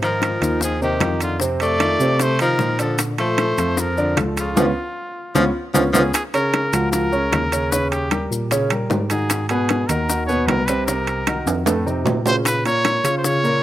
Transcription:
Already playing: G#2
0.02 D#3 F3 D#4 F4 A#4, high bongo, high timbale, maracas
0.22 high bongo, high timbale, maracas
0.41 D#2 D#3 D#4 F4, high bongo, high timbale, maracas
0.61 F3 G#4, high bongo, maracas
0.81 C3 D#3 C4 G4 C5, maracas
1.00 F2 D#3 D#4 F4, high bongo, low bongo, high timbale, maracas
1.20 D3 F4, high bongo, high timbale, maracas
1.40 C3 C4 C5, high bongo, maracas
1.60 A3 D5, high bongo, high timbale, maracas
1.80 D#3 D#4 F4, high bongo, high timbale, maracas
2.00 C3 C4 C5, high bongo, maracas
2.19 A3 C5, high bongo, high timbale, maracas
2.39 D#3 F3 D#4 F4 A#4, high timbale, maracas
2.59 A#2, high bongo, low bongo, maracas
2.79 D3 F3 D4 A4 D5, high bongo, high timbale, maracas
2.98 high bongo, high timbale, maracas
3.18 F3 A3 F4 A4 C5, high bongo, high timbale, maracas
3.38 high bongo, high timbale, maracas
3.58 F2 F3 F4 A4, high bongo, high timbale, maracas
3.77 F3 A#4, high bongo, maracas
3.97 D3 D4 D5, maracas
4.16 C#2 F3 F4 A4, high bongo, low bongo, high timbale, maracas
4.37 C#3 F4, high bongo, high timbale, maracas
4.56 C#2 F3 B3 C#4 F4, low bongo, high timbale, maracas
5.35 C#2 F3 B3 C#4 F4, low bongo, high timbale, maracas
5.74 C#2 F3 B3 C#4 F4, low bongo, high timbale, maracas
5.93 C#2 F3 B3 C#4 F4 G#4, low bongo, high timbale, maracas
6.14 G#4, high bongo, high timbale, maracas
6.34 C#3 C#4 A#4 C#5, high bongo, high timbale, maracas
6.53 high bongo, high timbale, maracas
6.73 C#2 F3 F4 F#4, high bongo, high timbale, maracas
6.92 F3 F4 F#4 A#4, high bongo, maracas
7.12 C#3 C#4 C#5, maracas
7.32 D#2, high bongo, low bongo, high timbale, maracas
7.52 C#3 C#4 C#5, high bongo, high timbale, maracas
7.71 C#3 C#4 B4 C#5, high bongo, maracas
7.91 G4, high bongo, high timbale, maracas
8.11 G3 G4 A#4, high bongo, high timbale, maracas
8.31 A#2, high bongo, maracas
8.51 C#3 C#4 C#5, high bongo, high timbale, maracas
8.70 G3 G4 A#4, high timbale, maracas
8.90 G#2, high bongo, low bongo, low timbale, maracas
9.10 D#3 D#4 F#4 G#4, high bongo, high timbale, maracas
9.30 high bongo, high timbale, maracas
9.49 B2 B3 G#4 B4, high bongo, high timbale, maracas
9.69 high bongo, high timbale, maracas
9.87 D#2 D#3 D#4 F#4 A#4, high bongo, high timbale, maracas
10.09 D#3 D#4 F#4, high bongo, maracas
10.27 B2 B3 B4 C#5, maracas
10.47 C2 A#4, high bongo, low bongo, high timbale, low timbale, maracas
10.66 C3 C4 B4 C5, high bongo, high timbale, maracas
10.86 C3 C4 A#4 C5, high bongo, maracas
11.07 high bongo, high timbale, maracas
11.27 D#3 D#4 F#4, high bongo, high timbale, maracas
11.46 F2, high bongo, high timbale, maracas
11.66 A2 A3 A4, high bongo, high timbale, maracas
11.86 C3 C4 D#4, maracas
12.05 A#2, high bongo, low bongo, low timbale, maracas
12.26 C#3 C#4 F4 C5, high bongo, low timbale, maracas
12.45 B4, high bongo, high timbale, maracas
12.65 A#2 A#3 A#4 C#5, high bongo, high timbale, maracas
12.85 high bongo, high timbale, maracas
13.04 C#3 C#4 F4, high bongo, high timbale, maracas
13.17 C5
13.24 C#3 C#4 F4 C#5, high bongo, maracas
13.44 A#2 A#3 A#4, maracas

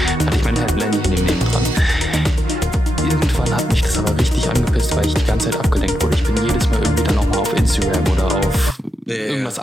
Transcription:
Already playing: D#1 D#3 B3 F#4
0.08 A#4, open hi-hat
0.20 D#2 D#4, snare, closed hi-hat, maracas
0.32 F#4, kick, snare, closed hi-hat, maracas
0.44 A#4, closed hi-hat, maracas
0.56 D#4, open hi-hat
0.68 D#1 F#4, closed hi-hat, maracas
0.80 A#4, closed hi-hat, reverse cymbal, maracas
0.93 D#4, closed hi-hat, maracas
1.04 D#1 F#4, open hi-hat
1.17 A#4, closed hi-hat, maracas
1.28 D#4, snare, closed hi-hat, maracas
1.41 A#1 F#4, closed hi-hat, maracas
1.53 A#4, open hi-hat
1.65 D#4, closed hi-hat, maracas
1.77 D#1 F#3 D#4 F4, kick, closed hi-hat, maracas
1.89 A#4, closed hi-hat, maracas
2.01 A#4, open hi-hat
2.13 D#2 D#4, closed hi-hat, maracas
2.25 A#4, kick, snare, closed hi-hat, maracas
2.37 A#4, closed hi-hat, maracas
2.50 D#4, open hi-hat
2.62 D#1 A#4, closed hi-hat, maracas
2.73 A#4, kick, closed hi-hat, maracas
2.86 D#4, closed hi-hat, maracas
2.98 D#2 A#4, open hi-hat
3.10 A#4, closed hi-hat, maracas
3.22 D#4, kick, snare, closed hi-hat, maracas
3.34 D#1 A#4, closed hi-hat, maracas
3.46 A#4, open hi-hat
3.59 D#4, closed hi-hat, maracas
3.70 D#1 D#4 A#4, kick, closed hi-hat, maracas
3.82 A#4, closed hi-hat, maracas
3.95 D#4, open hi-hat
4.07 D#2 A#4, closed hi-hat, maracas
4.19 A#4, kick, snare, closed hi-hat, maracas
4.31 D#4, closed hi-hat, maracas
4.43 A#4, open hi-hat
4.55 D#1 A#4, closed hi-hat, maracas
4.67 D#4, kick, closed hi-hat, maracas
4.79 A#4, closed hi-hat, maracas
4.91 D#2 A#4, open hi-hat
5.03 D#4, closed hi-hat, maracas
5.16 A#4, kick, snare, closed hi-hat, maracas
5.27 D#1 A#4, closed hi-hat, maracas
5.40 D#4, open hi-hat
5.52 A#4, closed hi-hat, maracas
5.64 D#1 D3 A#3 F4 A#4, kick, closed hi-hat, maracas
5.76 D4, closed hi-hat, maracas
5.88 A#4, open hi-hat
6.00 D#2 A#4, closed hi-hat, maracas
6.12 D4, kick, snare, closed hi-hat, maracas
6.25 A#4, closed hi-hat, maracas
6.37 A#4, open hi-hat
6.49 D#1 D4, closed hi-hat, maracas
6.61 A#4, kick, closed hi-hat, maracas
6.73 A#4, closed hi-hat, maracas
6.85 D#2 D4, open hi-hat
6.97 A#4, closed hi-hat, maracas
7.09 A#4, kick, snare, closed hi-hat, maracas
7.22 D#1 D4, closed hi-hat, maracas
7.33 A#4, open hi-hat
7.45 A#4, closed hi-hat, maracas
7.57 D#1 G#3 D4, kick, closed hi-hat, maracas
7.70 A#4, closed hi-hat, maracas
7.82 A#4, open hi-hat
7.94 D#2 D4, closed hi-hat, maracas
8.06 A#4, kick, snare, closed hi-hat, maracas
8.18 A#4, closed hi-hat, maracas
8.30 D4, open hi-hat
8.43 D#1 A#4, closed hi-hat, maracas
8.54 A#4, kick, closed hi-hat, maracas
8.67 D4, closed hi-hat, maracas

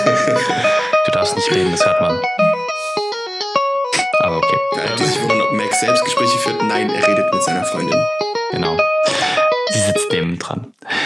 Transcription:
0.07 D#5
0.36 B4
0.50 F#5
0.64 D#5
0.79 B4
0.93 D#5
1.22 G#4
1.37 A#4
1.52 F#4
1.66 G#4
1.80 D#5
2.10 B4
2.24 F#5
2.39 D#5
2.53 B4
2.68 D#5
2.97 G#4
3.12 A#4
3.27 F#4
3.41 G#4
3.56 C#5
3.84 B4
3.99 F#5
4.14 D#5
4.28 B4
4.43 C#5
4.72 G#4
4.87 A#4
5.01 F#4
5.16 G#4
5.30 C#5
5.59 B4
5.73 F#5
5.88 D#5
6.02 B4
6.17 C#5
6.46 G#4
6.60 A#4
6.75 F#4
6.89 G#4
7.03 D#5
7.33 C#5
7.48 F#5
7.62 D#5
7.76 B4
7.92 D#5
8.21 G#4
8.35 A#4
8.50 F#4
8.65 G#4
8.79 D#5
9.08 C#5
9.22 F#5
9.37 D#5
9.52 B4
9.67 D#5
9.96 G#4
10.10 A#4

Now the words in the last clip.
Du darfst nicht reden, das hört man. Aber okay. Für alle, die sich wundern, ob Max Selbstgespräche führt, nein, er redet mit seiner Freundin. Genau. Sie sitzt neben dran.